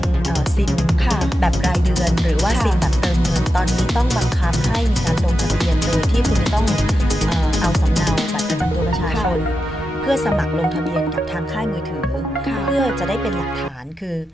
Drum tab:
HH |x-xxx-xxx-xxx-xx|x-oxx-oxx-oxx-ox|x-oxx-oox-oxx-ox|x-oxx-oxx-oxx-ox|
SH |----------------|xxxxxxxxxxxxxxxx|xxxxxxxxxxxxxxxx|xxxxxxxxxxxxxxxx|
SD |----------------|----o-------o---|----o-o-----o---|----o-------o---|
T2 |-------o--o----o|----------o-o-o-|----------o----o|----------o-o-o-|
BD |o---o---o---o---|o---o---o-o-o---|o---o---o---o---|o---o---o-o-o---|

HH |x-oxx-oox-oxx-ox|----------------|----------------|----------------|
SH |xxxxxxxxxxxxxxxx|----------------|----------------|----------------|
SD |----o-o-----o---|----------------|----------------|----------------|
T2 |-------o--o----o|----------------|----------------|----------------|
BD |o---o---o-------|----------------|----------------|----------------|